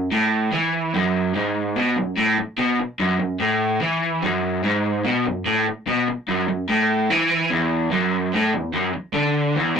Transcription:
0.11 A2
0.53 E3
0.94 F#2
1.34 G#2
1.76 B2
1.96 F#2
2.17 A2
2.38 muted overdriven electric guitar stroke
2.58 B2
2.80 muted overdriven electric guitar stroke
2.99 F#2
3.20 F#2
3.40 A2
3.82 E3
4.22 F#2
4.64 G#2
5.05 B2
5.25 F#2
5.46 A2
5.67 muted overdriven electric guitar stroke
5.87 B2
6.08 muted overdriven electric guitar stroke
6.28 F#2
6.48 F#2
6.69 A2
7.10 E3
7.50 E2
7.91 F#2
8.34 A2
8.54 E2
8.73 F#2
8.94 muted overdriven electric guitar stroke
9.14 D3
9.56 E2
9.76 B2

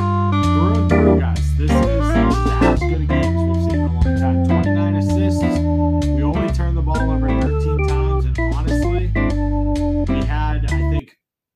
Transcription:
Already playing: G2
0.00 F4
0.32 D4
0.43 F2, hi-hat pedal, ride
0.75 ride
0.89 E2 G3 A#3 D4 E4 G4, ride
1.36 D2, hi-hat pedal, ride
1.68 G3 A#3 C#4, ride
1.75 C4
1.82 A1, ride
1.87 C#4
2.00 D4
2.10 E4
2.15 G3 A#3 C#4
2.24 F4
2.30 A#1, snare, hi-hat pedal
2.34 G4
2.46 snare
2.61 F3 C4 D4 E4 A4, snare
2.76 D2, kick, crash
2.81 F4
3.09 D3 F3 C4 E4
3.23 F2, hi-hat pedal, ride
3.54 ride
3.70 E2 D4, ride
4.01 C4, kick, ride
4.16 F2, hi-hat pedal
4.49 F3 B3 E4, ride
4.63 G2 D4, ride
5.09 F2, hi-hat pedal, ride
5.40 F2 F3 B3 E4, ride
5.55 E2, ride
6.02 D2, hi-hat pedal, ride
6.33 D2 G3 A3 E4, ride
6.48 C2, ride
6.95 A1 A#3, hi-hat pedal, ride
7.00 C4
7.28 G3 A3 E4
7.41 D2, ride
7.46 A4
7.79 G4
7.88 C2, hi-hat pedal, ride
8.35 A#1 E4, ride
8.51 snare
8.67 D4, snare
8.82 G#1 F4, hi-hat pedal, ride
9.15 G#3 C4 D4 E4
9.29 G1 D4, ride
9.75 F1, hi-hat pedal, ride
10.07 G3 C4 E4, ride
10.21 A1, ride
10.68 D2 E4, hi-hat pedal, ride

